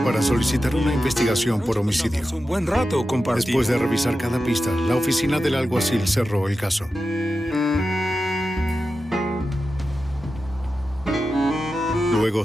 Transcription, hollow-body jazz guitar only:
0.00 0.69 G3 soft
0.00 0.69 B3 medium
0.00 0.70 C#4 medium
2.75 4.00 G#3 medium
2.75 4.01 D#4 medium
5.76 6.02 E3 soft
5.76 6.02 G#3 medium
5.76 6.02 D4 medium
5.76 6.02 F#4 medium
9.12 9.37 F#3 medium
9.12 9.37 A#3 soft
9.12 9.37 F4 medium
9.12 9.38 G#4 medium
11.07 11.55 G#3 medium
11.07 11.55 C#4 medium
11.07 11.56 D#4 medium

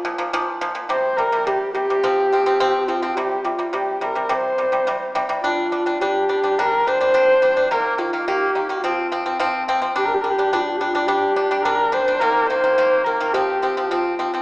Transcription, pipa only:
0.05 0.16 A#2 medium
0.05 0.16 F3 medium
0.18 0.30 A#2 medium
0.18 0.30 F3 medium
0.33 0.56 A#2 loud
0.33 0.56 F3 loud
0.61 0.73 A#2 medium
0.61 0.73 F3 loud
0.75 0.87 A#2 medium
0.75 0.87 F3 medium
0.89 1.12 C3 medium
0.89 1.12 G3 loud
1.18 1.29 C3 medium
1.18 1.30 G3 medium
1.32 1.44 C3 medium
1.32 1.44 G3 medium
1.47 1.69 C3 medium
1.47 1.69 G3 medium
1.75 1.86 C3 medium
1.75 1.86 G3 medium
1.90 2.01 C3 medium
1.90 2.01 G3 medium
2.03 2.26 F3 loud
2.03 2.26 C4 loud
2.32 2.43 F3 medium
2.32 2.44 C4 medium
2.46 2.57 F3 medium
2.46 2.57 C4 medium
2.60 2.83 F3 medium
2.60 2.83 C4 loud
2.88 3.00 F3 medium
2.88 3.00 C4 medium
3.02 3.14 F3 medium
3.02 3.14 C4 medium
3.17 3.39 C3 medium
3.17 3.40 G3 medium
3.45 3.56 C3 medium
3.45 3.56 G3 medium
3.59 3.70 C3 medium
3.59 3.70 G3 medium
3.73 3.96 C3 medium
3.73 3.96 G3 medium
4.01 4.13 C3 medium
4.01 4.13 G3 medium
4.15 4.27 C3 medium
4.15 4.27 G3 medium
4.29 4.52 C3 medium
4.29 4.52 G3 medium
4.58 4.70 C3 medium
4.58 4.70 G3 medium
4.72 4.84 C3 medium
4.72 4.84 G3 medium
4.87 5.10 C3 medium
4.87 5.10 G3 medium
5.15 5.26 C3 medium
5.15 5.27 G3 medium
5.29 5.41 C3 medium
5.29 5.41 G3 medium
5.44 5.66 G3 medium
5.44 5.66 D4 loud
5.72 5.83 G3 medium
5.72 5.83 D4 medium
5.86 5.97 G3 medium
5.86 5.98 D4 medium
6.01 6.23 G3 medium
6.01 6.24 D4 medium
6.29 6.40 G3 medium
6.29 6.40 D4 medium
6.43 6.54 G3 medium
6.43 6.55 D4 medium
6.59 6.81 G3 medium
6.59 6.80 D4 loud
6.87 6.98 G3 medium
6.87 6.98 D4 medium
7.01 7.11 G3 medium
7.01 7.11 D4 medium
7.14 7.36 G3 medium
7.14 7.37 D4 loud
7.42 7.53 G3 medium
7.42 7.53 D4 medium
7.56 7.67 G3 medium
7.56 7.68 D4 medium
7.71 7.93 D#3 medium
7.71 7.93 A#3 medium
7.98 8.10 D#3 medium
7.98 8.10 A#3 medium
8.13 8.24 D#3 medium
8.13 8.24 A#3 medium
8.28 8.50 D#3 medium
8.28 8.50 A#3 medium
8.55 8.66 D#3 medium
8.55 8.67 A#3 medium
8.69 8.81 D#3 medium
8.69 8.81 A#3 medium
8.84 9.06 F3 loud
8.84 9.06 C4 loud
9.12 9.23 F3 medium
9.12 9.23 C4 medium
9.26 9.37 F3 medium
9.26 9.37 C4 medium
9.39 9.62 F3 loud
9.39 9.62 C4 loud
9.68 9.80 F3 medium
9.68 9.80 C4 loud
9.82 9.93 F3 medium
9.82 9.93 C4 medium
9.96 10.19 G3 medium
9.96 10.19 D4 loud
10.24 10.36 G3 medium
10.24 10.36 D4 medium
10.38 10.50 G3 medium
10.38 10.50 D4 medium
10.53 10.76 G3 medium
10.53 10.76 D4 loud
10.81 10.92 G3 medium
10.81 10.92 D4 medium
10.95 11.06 G3 medium
10.95 11.06 D4 medium
11.08 11.31 G3 medium
11.08 11.31 D4 loud
11.36 11.48 G3 medium
11.36 11.48 D4 medium
11.51 11.63 G3 medium
11.51 11.63 D4 medium
11.65 11.88 G3 medium
11.65 11.88 D4 loud
11.92 12.04 G3 medium
11.92 12.05 D4 medium
12.08 12.19 G3 medium
12.08 12.19 D4 medium
12.21 12.44 D#3 medium
12.21 12.44 A#3 loud
12.50 12.61 D#3 medium
12.50 12.62 A#3 medium
12.64 12.75 D#3 medium
12.64 12.75 A#3 medium
12.78 13.01 D#3 medium
12.78 13.01 A#3 medium
13.06 13.18 D#3 medium
13.06 13.18 A#3 medium
13.20 13.32 D#3 medium
13.20 13.32 A#3 medium
13.34 13.57 F3 loud
13.34 13.57 C4 loud
13.62 13.74 F3 medium
13.62 13.74 C4 medium
13.77 13.88 F3 medium
13.77 13.88 C4 medium
13.91 14.14 F3 medium
13.91 14.14 C4 medium
14.19 14.30 F3 medium
14.19 14.31 C4 medium
14.34 14.42 F3 medium
14.34 14.42 C4 medium

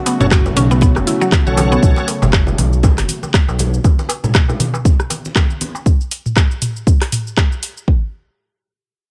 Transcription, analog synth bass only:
0.21 0.52 F#1 medium
0.57 0.98 B1 medium
0.96 1.04 F#1 loud
1.47 1.78 B1 medium
1.83 1.93 B1 loud
2.22 2.53 F#1 medium
2.59 2.99 B1 medium
2.98 3.05 F#1 medium
3.48 3.79 B1 medium

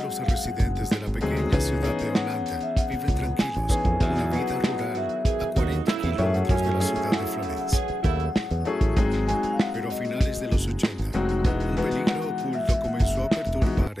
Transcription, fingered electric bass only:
0.45 muted fingered electric bass stroke soft
0.60 0.84 F#1 medium
1.07 1.19 G#1 medium
1.23 1.46 D2 medium
1.53 1.88 C#2 loud
2.01 muted fingered electric bass stroke soft
2.93 muted fingered electric bass stroke soft
3.09 3.32 C#2 medium
3.41 muted fingered electric bass stroke soft
3.56 3.67 A1 medium
3.85 3.97 F2 medium
4.01 4.36 E2 loud
4.50 muted fingered electric bass stroke soft
5.42 muted fingered electric bass stroke soft
5.57 5.80 D#2 medium
6.04 6.15 E2 medium
6.19 6.42 F#2 medium
6.50 6.85 F#2 loud
6.97 muted fingered electric bass stroke soft
7.90 muted fingered electric bass stroke soft
8.05 8.28 D#2 medium
8.36 muted fingered electric bass stroke medium
8.51 8.63 E2 medium
8.81 8.93 A1 medium
8.97 9.32 G#1 medium
9.44 muted fingered electric bass stroke soft
10.37 muted fingered electric bass stroke soft
10.52 10.76 F#1 medium
10.99 11.11 G#1 medium
11.14 11.45 F1 medium
11.45 11.80 E1 medium
11.92 muted fingered electric bass stroke soft
12.85 muted fingered electric bass stroke soft
13.01 13.24 F#1 medium
13.31 muted fingered electric bass stroke soft
13.47 13.58 E1 medium
13.78 13.87 F1 medium

